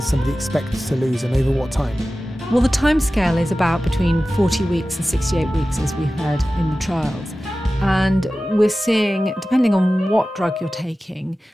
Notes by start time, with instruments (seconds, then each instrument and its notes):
Already playing: clean electric guitar A#4
0.08 upright bass G2, overdriven electric guitar C3 G3, clean electric guitar C5, kick, snare, closed hi-hat
0.50 overdriven electric guitar C3 G3, snare, closed hi-hat
0.72 upright bass A2, overdriven electric guitar C3 A3, snare, closed hi-hat
1.13 overdriven electric guitar C3 A3, electric slide guitar D5, snare, closed hi-hat
1.34 upright bass A#2, overdriven electric guitar C3 G3, electric slide guitar C5, kick, snare, closed hi-hat
1.57 electric slide guitar D5
1.75 upright bass A2, overdriven electric guitar C3 G3, electric slide guitar E5, kick, snare, closed hi-hat
1.97 upright bass A1, overdriven electric guitar C3 A3, snare, closed hi-hat
2.39 overdriven electric guitar C3 A3, clean electric guitar G4, snare, closed hi-hat
2.61 upright bass G1, overdriven electric guitar G2 D3, kick, snare, closed hi-hat
3.02 overdriven electric guitar G2 D3, kick, snare, closed hi-hat
3.24 upright bass B1, overdriven electric guitar G2 E3, clean electric guitar A#4, snare, closed hi-hat
3.65 overdriven electric guitar G2 E3, snare, closed hi-hat
3.87 upright bass G1, overdriven electric guitar G2 D3, clean electric guitar A#4, kick, snare, closed hi-hat
4.01 clean electric guitar B4
4.28 upright bass G1, overdriven electric guitar G2 D3, clean electric guitar A#4, snare, closed hi-hat
4.50 upright bass D2, overdriven electric guitar G2 E3, snare, closed hi-hat
4.91 overdriven electric guitar G2 E3, snare, closed hi-hat
5.13 upright bass F1, overdriven electric guitar F2 C3, clean electric guitar A4, kick, snare, closed hi-hat
5.54 overdriven electric guitar F2 C3, kick, snare, closed hi-hat
5.76 upright bass D2, overdriven electric guitar F2 D3, clean electric guitar G4, snare, closed hi-hat
6.17 overdriven electric guitar F2 D3, clean electric guitar A4, snare, closed hi-hat
6.39 upright bass D#2, overdriven electric guitar F2 C3, kick, snare, closed hi-hat
6.79 upright bass D2, overdriven electric guitar F2 C3, snare, closed hi-hat
7.02 upright bass D2, overdriven electric guitar F2 D3, snare, closed hi-hat
7.43 overdriven electric guitar F2 D3, clean electric guitar A#4, snare, closed hi-hat
7.65 upright bass C2, overdriven electric guitar C3 G3, kick, snare, closed hi-hat, crash
8.31 clean electric guitar D#5
8.51 clean electric guitar C5
8.72 clean electric guitar D#5
8.94 clean electric guitar C5
9.14 clean electric guitar D#5
9.36 clean electric guitar C5
9.56 clean electric guitar D#5
9.78 clean electric guitar C5
9.99 clean electric guitar D#5
10.20 clean electric guitar C5
10.41 clean electric guitar D#5
10.63 clean electric guitar C5